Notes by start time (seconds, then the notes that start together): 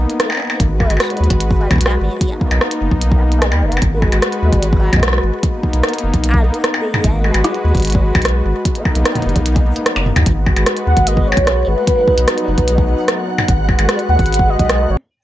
Already playing: A#3 B3 D#4
0.10 closed hi-hat
0.20 cross-stick, closed hi-hat
0.30 percussion blips
0.32 percussion blips
0.35 percussion blips
0.37 percussion blips
0.40 percussion blips
0.42 percussion blips
0.45 percussion blips
0.47 percussion blips
0.50 percussion blips
0.60 G#1 G#3 F#4 B4, kick, closed hi-hat
0.80 kick, percussion blips
0.90 G#1, closed hi-hat, percussion blips
0.97 cross-stick, closed hi-hat, percussion blips
1.04 percussion blips
1.10 closed hi-hat
1.17 D#2, closed hi-hat
1.24 closed hi-hat
1.30 G#1, kick, closed hi-hat
1.40 closed hi-hat
1.51 kick
1.71 B1, kick, closed hi-hat, percussion blips
1.73 kick
1.76 kick
1.78 kick, closed hi-hat
1.86 cross-stick
2.01 G#1
2.21 A#3 B3 D#4, kick, closed hi-hat
2.41 kick
2.51 B1, closed hi-hat, percussion blips
2.61 cross-stick
2.71 closed hi-hat
2.81 F#1
2.91 B1, kick
3.01 closed hi-hat
3.12 kick
3.32 closed hi-hat
3.42 cross-stick, closed hi-hat
3.52 D#2, closed hi-hat, percussion blips
3.62 F#1
3.72 F#1, closed hi-hat
3.77 percussion blips
3.82 G#1 G#3 F#4 B4, kick, closed hi-hat
4.02 kick, percussion blips
4.12 G#1, closed hi-hat, percussion blips
4.22 cross-stick, closed hi-hat
4.32 closed hi-hat
4.43 D#2
4.53 G#1, kick, closed hi-hat
4.63 closed hi-hat
4.73 kick
4.93 B1, kick, closed hi-hat, percussion blips
4.96 kick
5.00 kick, cross-stick, closed hi-hat
5.08 cross-stick
5.13 cross-stick
5.18 cross-stick
5.23 G#1
5.43 A#3 B3 D#4, kick, closed hi-hat
5.63 kick
5.73 B1, closed hi-hat
5.83 cross-stick, closed hi-hat
5.89 closed hi-hat
5.94 closed hi-hat
5.99 closed hi-hat
6.04 F#1
6.14 B1, kick, closed hi-hat
6.24 closed hi-hat
6.34 kick
6.54 closed hi-hat
6.64 cross-stick, closed hi-hat
6.74 percussion blips
6.94 mid tom, percussion blips
7.04 G#1 G#3 F#4 B4, kick, closed hi-hat
7.24 percussion blips
7.34 G#1, closed hi-hat, percussion blips
7.44 cross-stick, closed hi-hat
7.55 closed hi-hat
7.65 D#2
7.75 G#1, kick, closed hi-hat
7.77 closed hi-hat
7.80 closed hi-hat
7.82 closed hi-hat
7.85 closed hi-hat
7.87 closed hi-hat
7.90 closed hi-hat
7.92 kick, closed hi-hat
8.15 B1, kick, closed hi-hat, percussion blips
8.22 cross-stick, closed hi-hat
8.25 closed hi-hat
8.28 closed hi-hat
8.45 G#1
8.65 A#3 B3 D#4, kick, closed hi-hat
8.75 closed hi-hat
8.85 kick, percussion blips
8.95 B1, closed hi-hat
9.05 cross-stick, closed hi-hat
9.15 closed hi-hat, mid tom
9.19 closed hi-hat, mid tom
9.22 mid tom
9.26 F#1, closed hi-hat, mid tom
9.29 mid tom
9.32 B1, kick, closed hi-hat, mid tom
9.46 closed hi-hat
9.56 kick, closed hi-hat
9.76 closed hi-hat
9.86 cross-stick, closed hi-hat
9.96 F#1, closed hi-hat, percussion blips
10.06 mid tom
10.16 D#2, closed hi-hat, mid tom, percussion blips
10.26 G#1 G#3 F#4 B4 F#5, kick, closed hi-hat
10.46 kick, percussion blips
10.56 G#1, closed hi-hat, percussion blips
10.66 cross-stick, closed hi-hat
10.77 closed hi-hat
10.87 D#2 F#5
10.97 G#1, kick, closed hi-hat
11.07 D#5, closed hi-hat
11.17 kick
11.27 C#5
11.32 percussion blips
11.37 B1, kick, closed hi-hat
11.47 cross-stick, closed hi-hat
11.67 G#1 B4
11.87 F#3 B3 D#4 B4, kick, closed hi-hat
12.08 kick
12.18 B1, closed hi-hat
12.28 cross-stick, closed hi-hat
12.38 closed hi-hat
12.48 F#1
12.58 B1, kick, closed hi-hat
12.68 closed hi-hat
12.78 kick
13.08 cross-stick, closed hi-hat
13.38 mid tom, percussion blips
13.48 G#1 G#3 F#4 B4, kick, closed hi-hat
13.69 kick, percussion blips
13.79 G#1, closed hi-hat, percussion blips
13.89 cross-stick, closed hi-hat
13.99 closed hi-hat
14.09 D#2 F#5
14.19 G#1, kick, closed hi-hat
14.26 closed hi-hat
14.33 closed hi-hat
14.34 closed hi-hat
14.39 kick
14.50 D#5
14.59 B1, kick, closed hi-hat
14.69 cross-stick, closed hi-hat
14.90 G#1 C#5